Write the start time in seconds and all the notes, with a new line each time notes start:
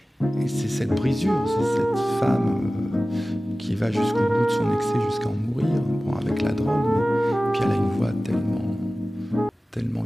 0.20 C#3 G#3 C4 D#4 F4
0.88 F2 A3 C#4 D#4 G#4
1.27 G#4
1.45 A4
1.56 A#2 G#3 C4 C#4 F4
1.61 A#4
1.94 G4
2.23 A2 G3 B3 C#4 D#4
2.34 E4
2.91 G#2 F#3 A#3 C4 D#4
3.92 A#2 G#3 A#3 C#4 D#4 G#4
4.14 A#4
4.29 A#4
4.64 G#4
5.61 C#3 G#3 C4 D#4 F4
6.28 F2 A3 C#4 D#4 G#4
6.66 G#4
6.84 A4
6.95 A#2 G#3 C4 C#4 F4 A#4
7.33 G4
7.63 A2 G3 B3 C#4
7.67 E4
8.30 G#2 F#3 A#3 C4 D#4
9.31 A#2 G#3 A#3 C#4
9.35 D#4 G#4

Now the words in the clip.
Et c'est cette brisure, c'est cette femme qui va jusqu'au bout de son excès, jusqu'à en mourir, bon, avec la drogue, mais puis elle a une voix tellement, tellement